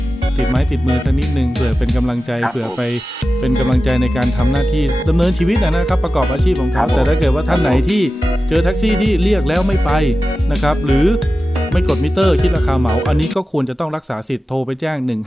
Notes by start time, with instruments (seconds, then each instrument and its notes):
Already playing: 808-style bass G#1, clean electric guitar F#3 A#3 C#4 F#4
0.22 808-style bass F#1, tonewheel organ C#4 F#4, clean electric guitar C#4
0.39 tonewheel organ A#3 C#4 F#4
0.55 808-style bass D#2, clean electric guitar D#3 F#4, kick, closed hi-hat
0.88 tonewheel organ A#3 D#4 F#4, clean electric guitar A#3
1.06 808-style bass D#2, kick
1.22 clean electric guitar F#4, snare, closed hi-hat
1.55 808-style bass C#2, tonewheel organ A#3 D#4 G#4, clean electric guitar D#4, snare
1.72 kick
1.89 kick, snare, reverse cymbal
3.22 808-style bass G#1, clean electric guitar G#3 C5, marimba A#4, kick, closed hi-hat, shaker
3.39 shaker
3.55 tonewheel organ A#3 C4 G#4, clean electric guitar D#4
3.72 808-style bass C2, marimba G#4, kick, shaker
3.89 clean electric guitar C5, closed hi-hat, shaker
4.05 shaker
4.22 808-style bass G#1, tonewheel organ C4 G#4, clean electric guitar G#4, marimba D#5, snare, shaker
4.39 tonewheel organ A#3 C4 G#4, marimba C5, kick, shaker
4.55 808-style bass G#1, clean electric guitar D#4, marimba A#4, closed hi-hat, shaker
4.72 shaker
4.89 tonewheel organ A#3 C4 G#4, clean electric guitar G#4, shaker
5.05 808-style bass A#1, shaker
5.22 clean electric guitar D#4, snare, closed hi-hat, shaker
5.39 marimba G#4, shaker
5.55 808-style bass G#1, tonewheel organ A#3 C4 G#4, clean electric guitar A#4, shaker
5.72 marimba A#4, clean electric guitar C5, shaker
5.89 808-style bass B1, clean electric guitar F#4, marimba G#4, kick, closed hi-hat, shaker
6.06 shaker
6.22 tonewheel organ B3 D#4 F#4, clean electric guitar B3, high timbale
6.39 808-style bass B1, marimba F#4, kick, shaker
6.55 clean electric guitar F#4, closed hi-hat, shaker
6.72 shaker
6.88 808-style bass A#1, tonewheel organ D#4 F#4, clean electric guitar D#4, marimba B4, shaker
7.05 tonewheel organ B3 D#4 F#4, marimba A#4, kick, shaker
7.22 808-style bass B1, clean electric guitar B3, marimba G#4, kick, closed hi-hat, shaker
7.39 shaker
7.55 tonewheel organ B3 D#4 F#4, clean electric guitar D#4, marimba F#4, shaker
7.72 808-style bass A#1, high timbale, shaker
7.89 clean electric guitar B3, snare, closed hi-hat, shaker
8.06 shaker
8.22 808-style bass F1, tonewheel organ B3 D#4 F4, clean electric guitar F#4, shaker
8.39 shaker
8.55 808-style bass F#1, clean electric guitar F#3 F#4, marimba A#4, kick, closed hi-hat, shaker
8.72 shaker
8.89 tonewheel organ A#3 C#4 F#4, clean electric guitar A#3
9.05 808-style bass A#1, marimba G#4, kick, shaker
9.22 clean electric guitar F#4, closed hi-hat, shaker
9.39 shaker
9.55 808-style bass F#1, tonewheel organ C#4 F#4, clean electric guitar C#4, marimba D#5, snare, shaker
9.72 tonewheel organ A#3 C#4 F#4, marimba C#5, kick, shaker
9.89 808-style bass F#1, clean electric guitar A#3, marimba A#4, closed hi-hat, shaker
10.06 shaker
10.22 tonewheel organ A#3 C#4 F#4, clean electric guitar C#4, shaker
10.39 808-style bass G#1, shaker
10.55 clean electric guitar A#3, snare, closed hi-hat, shaker
10.72 marimba G#4, shaker
10.89 808-style bass F#1, tonewheel organ A#3 C#4 F#4, clean electric guitar F#4, shaker
11.05 marimba A#4, shaker
11.22 808-style bass D#2, clean electric guitar D#3 F#4, marimba G#4, kick, closed hi-hat, shaker
11.39 shaker
11.55 tonewheel organ A#3 D#4 F#4, clean electric guitar A#3, high timbale, shaker
11.72 808-style bass D#2, marimba F#4, kick, shaker
11.89 clean electric guitar F#4, snare, closed hi-hat, shaker
12.05 shaker
12.22 808-style bass C#2, tonewheel organ D#4 F#4, clean electric guitar D#4, marimba F#4, shaker
12.38 tonewheel organ A#3 D#4 F#4, marimba G#4, kick, shaker
12.55 808-style bass D#2, clean electric guitar A#3, marimba F#4, kick, closed hi-hat, shaker
12.72 shaker
12.88 tonewheel organ A#3 D#4 F#4, clean electric guitar D#4, marimba A#4, shaker
13.05 808-style bass C#2, cross-stick, high timbale, shaker
13.22 clean electric guitar A#3, snare, closed hi-hat, shaker
13.31 snare